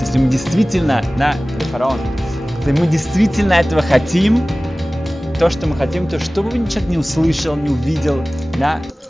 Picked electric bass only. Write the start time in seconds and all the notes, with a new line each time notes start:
Already playing: C2
0.16 A#1
0.45 A#1
0.75 G#1
1.03 C2
1.89 C2
2.46 A#1
2.76 G1
3.04 C#2
3.33 D#2
4.20 D#2
4.49 F2
4.77 D#2
5.22 D#2
5.35 C#2
5.64 D#2
6.51 C#2
7.08 C2
7.37 C#2
7.66 D#2
7.95 D#2
8.83 C#2